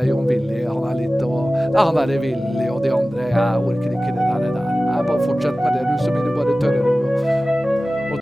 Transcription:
<<
  \new Staff \with { instrumentName = "Violin section" } { \time 4/4 \key cis \phrygian \tempo 4 = 146 cis''8 b'8 cis''8 e''8 e''8 cis''8 e''4 | cis''8 b'8 cis''8 e''8 e''8 cis''4 b'8 | d''8 cis''8 d''8 fis''8 fis''8 d''8 fis''4 | d''8 cis''8 d''8 fis''8 fis''8 d''4 b'8 |
cis''8 b'8 cis''8 e''8 e''8 cis''8 e''4 | }
  \new Staff \with { instrumentName = "Synth keys" } { \time 4/4 \key cis \phrygian <cis gis e' b'>1~ | <cis gis e' b'>1 | <b, fis d' b'>1~ | <b, fis d' b'>2~ <b, fis d' b'>8 <b, fis d' b'>4. |
<cis gis e' b'>1 | }
  \new Staff \with { instrumentName = "Analog synth pad" } { \time 4/4 \key cis \phrygian << { b'1~ | b'1~ | b'1~ | b'1~ |
b'1 | } \\ { <cis gis e'>1~ | <cis gis e'>1 | <d b fis'>1~ | <d b fis'>1 |
<cis gis e'>1 | } >> }
>>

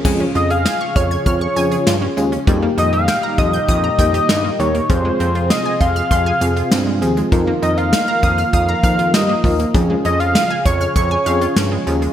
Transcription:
<<
  \new Staff \with { instrumentName = "Analog synth lead" } { \time 4/4 \key des \lydian \tempo 4 = 99 r8 ees''16 f''8. des''8 des''4. r8 | r8 ees''16 f''8. ees''8 ees''4. des''8 | c''4 ees''8 f''2 r8 | r8 ees''16 f''4~ f''16 f''4 ees''8. r16 |
r8 ees''16 f''8. des''8 des''4. r8 | }
  \new Staff \with { instrumentName = "FM electric piano" } { \time 4/4 \key des \lydian <des' f' aes'>4 r4. <des' f' aes'>8 r8 <des' f' aes'>16 r16 | <bes ees' g'>4 r4. <bes ees' g'>8 r8 <bes ees' g'>16 r16 | <c' f' aes'>4 r4. <c' f' aes'>8 r8 <c' f' aes'>16 r16 | <ees' f' bes'>4 r4. <ees' f' bes'>8 r8 <ees' f' bes'>16 r16 |
<des' f' aes'>4 r4. <des' f' aes'>8 r8 <des' f' aes'>16 r16 | }
  \new Staff \with { instrumentName = "Synth arpeggio sound" } { \time 4/4 \key des \lydian aes16 des'16 f'16 aes'16 aes''16 des'''16 f'''16 aes'''16 f'''16 des'''16 aes''16 aes'16 f'16 des'16 aes16 des'16 | g16 bes16 ees'16 g'16 g''16 bes''16 ees'''16 g'''16 ees'''16 bes''16 g''16 g'16 ees'16 bes16 g16 bes16 | f16 aes16 c'16 f'16 f''16 aes''16 c'''16 f'''16 c'''16 aes''16 f''16 f'16 c'16 aes16 f16 aes16 | f16 bes16 ees'16 f'16 f''16 bes''16 ees'''16 f'''16 ees'''16 bes''16 f''16 f'16 ees'16 bes16 f16 bes16 |
f16 aes16 des'16 f'16 f''16 aes''16 des'''16 f'''16 des'''16 aes''16 f''16 f'16 des'16 aes16 f16 aes16 | }
  \new Staff \with { instrumentName = "Analog synth pad" } { \time 4/4 \key des \lydian << { <des aes'>1 | <bes, g g'>1 | <c c' aes'>1 | <ees bes bes'>1 |
<des aes'>1 | } \\ { <f f'>1 | <ees ees'>1 | <f f'>1~ | <f f'>1~ |
<f f'>1 | } >> }
  \new Staff \with { instrumentName = "Analog synth bass" } { \clef bass \time 4/4 \key des \lydian f,8 f,8. r16 f,8 f,8 f,8 g,8 ees,8 | f,8 f,8. r16 f,8 f,8 f,8 g,8 ees,8 | f,8 f,8. r16 f,8 f,8 f,8 g,8 ees,8 | f,8 f,8. r16 f,8 f,8 f,8 g,8 ees,8 |
f,8 f,8. r16 f,8 f,8 f,8 g,8 ees,8 | }
  \new DrumStaff \with { instrumentName = "Drums" } \drummode { \time 4/4 <cymc bd>8 hh16 hh16 <hh sn>8 <hh bd>16 hh16 <hh bd>8 hh16 hh16 <hh sn>8 hh16 hh16 | <hh bd>8 hh16 hh16 <hh sn>8 <hh bd>16 hh16 <hh bd>8 <hh bd>16 hh16 <hh sn>8 hh16 hh16 | <hh bd>8 hh16 hh16 <hh sn>8 <hh bd>16 hh16 <hh bd>8 hh16 hh16 <hh sn>8 hh16 hh16 | <hh bd>8 hh16 hh16 <hh sn>8 <hh bd>16 hh16 <hh bd>8 <hh bd>16 hh16 <hh sn>8 <hho bd>16 hh16 |
<hh bd>8 hh16 hh16 <hh sn>8 <hh bd>16 hh16 <hh bd>8 hh16 hh16 <hh sn>8 hh16 hh16 | }
>>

